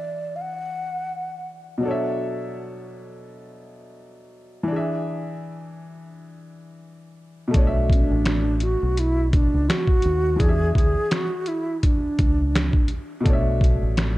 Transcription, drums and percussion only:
7.54 kick loud
7.54 closed hi-hat medium
7.90 kick medium
7.90 closed hi-hat medium
8.25 finger snap medium
8.25 snare loud
8.25 closed hi-hat medium
8.60 closed hi-hat medium
8.97 closed hi-hat medium
9.33 kick loud
9.33 closed hi-hat medium
9.70 finger snap medium
9.70 snare loud
9.70 closed hi-hat medium
9.87 kick medium
10.02 closed hi-hat medium
10.40 kick loud
10.40 closed hi-hat medium
10.75 kick medium
10.75 closed hi-hat medium
11.11 finger snap medium
11.11 snare loud
11.11 closed hi-hat medium
11.46 closed hi-hat medium
11.83 kick medium
11.83 closed hi-hat medium
12.19 kick loud
12.19 closed hi-hat medium
12.55 finger snap medium
12.55 snare loud
12.55 closed hi-hat medium
12.73 kick loud
12.88 closed hi-hat medium
13.26 kick loud
13.26 closed hi-hat medium
13.61 kick medium
13.61 closed hi-hat medium
13.97 finger snap medium
13.97 snare loud
13.97 closed hi-hat medium

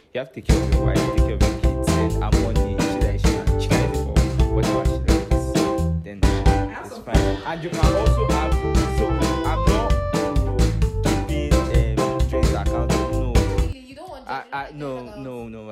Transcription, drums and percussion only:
0.49 kick medium
0.49 snare loud
0.49 closed hi-hat loud
0.61 snare soft
0.72 kick medium
0.72 closed hi-hat medium
0.95 snare medium
0.95 closed hi-hat medium
1.17 kick medium
1.17 closed hi-hat medium
1.41 kick medium
1.41 snare loud
1.41 closed hi-hat medium
1.63 kick medium
1.63 closed hi-hat medium
1.87 snare loud
1.87 closed hi-hat loud
2.10 closed hi-hat medium
2.32 kick loud
2.32 snare loud
2.32 closed hi-hat medium
2.55 kick medium
2.55 closed hi-hat medium
2.79 snare medium
2.79 closed hi-hat medium
3.01 kick medium
3.01 closed hi-hat medium
3.24 kick medium
3.24 snare loud
3.24 closed hi-hat medium
3.47 kick medium
3.47 closed hi-hat medium
3.71 snare loud
3.71 closed hi-hat loud
3.94 closed hi-hat medium
4.16 kick loud
4.16 snare loud
4.16 closed hi-hat medium
4.28 snare soft
4.39 kick loud
4.39 closed hi-hat medium
4.63 snare medium
4.63 closed hi-hat medium
4.85 kick medium
4.85 closed hi-hat medium
5.08 kick medium
5.08 snare loud
5.08 closed hi-hat medium
5.31 kick medium
5.31 closed hi-hat medium
5.55 snare loud
5.55 closed hi-hat loud
5.78 closed hi-hat medium
6.23 kick loud
6.23 snare loud
6.23 crash medium
6.46 kick loud
6.46 snare medium
7.14 kick medium
7.14 snare loud
7.14 crash medium
7.72 snare medium
7.83 kick medium
7.83 snare loud
7.83 closed hi-hat medium
7.95 snare soft
8.06 kick loud
8.06 closed hi-hat medium
8.29 snare medium
8.29 closed hi-hat medium
8.51 kick medium
8.51 closed hi-hat medium
8.75 kick medium
8.75 snare loud
8.75 closed hi-hat medium
8.98 kick medium
8.98 closed hi-hat soft
9.22 snare loud
9.22 closed hi-hat loud
9.44 closed hi-hat medium
9.67 kick medium
9.67 snare loud
9.67 closed hi-hat medium
9.90 kick medium
9.90 closed hi-hat medium
10.13 snare medium
10.13 closed hi-hat medium
10.35 kick medium
10.35 closed hi-hat medium
10.59 kick medium
10.59 snare medium
10.59 closed hi-hat medium
10.82 kick medium
10.82 closed hi-hat medium
11.06 snare loud
11.06 closed hi-hat loud
11.28 closed hi-hat medium
11.51 kick medium
11.51 snare medium
11.51 closed hi-hat medium
11.63 snare soft
11.74 kick medium
11.74 closed hi-hat medium
11.97 snare medium
11.97 closed hi-hat medium
12.19 kick medium
12.19 closed hi-hat medium
12.43 kick medium
12.43 snare medium
12.43 closed hi-hat medium
12.66 kick medium
12.66 closed hi-hat medium
12.90 snare loud
12.90 closed hi-hat medium
13.13 closed hi-hat medium
13.35 kick medium
13.35 snare loud
13.35 closed hi-hat medium
13.47 snare soft
13.58 kick medium
13.58 closed hi-hat medium

